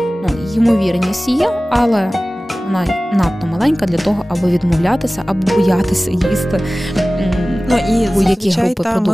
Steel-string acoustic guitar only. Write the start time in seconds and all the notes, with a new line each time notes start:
Already playing: F2 F3 G#3 C#4 G#4
0.27 D#3
0.64 A#3
1.02 F#4
1.39 C#4
1.75 A#3
2.13 F#4
2.51 F#4
2.86 F#4
3.23 G#2
3.60 D#3
3.98 D#4
4.36 C4
4.72 D#3
5.10 D#4
5.47 G#2
5.85 F#2
6.21 F2 G#3
6.59 D#4
6.95 F3
7.33 G#3
7.69 C3
8.07 G#4